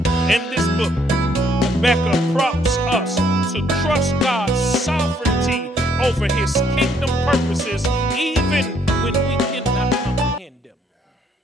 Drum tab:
CC |x---------|----------|----------|----------|
HH |-xxxxxxxxx|xxxxxxxxxx|xxxxxxxxxx|xxxxxxxxxx|
SD |------ooo-|------o-o-|--oo--o-oo|-o--o-o-o-|
BD |o---------|o---------|o---------|o-o-o-----|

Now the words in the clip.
In this book, Habakkuk prompts us to trust God's sovereignty over his kingdom purposes, even when we cannot comprehend them.